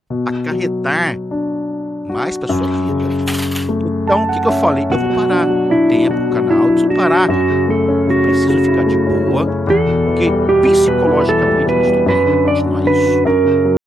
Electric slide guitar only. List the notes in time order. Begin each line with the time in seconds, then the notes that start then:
4.92 F#4
5.71 E4
6.11 F#4
6.51 E4
6.90 F#4
7.30 F#4
7.70 A4
8.10 F#4
8.50 F#4
9.70 A4
10.49 G4
10.88 B4
11.29 A4
11.69 B4
12.09 B4
12.48 D5
12.87 B4
13.27 A#4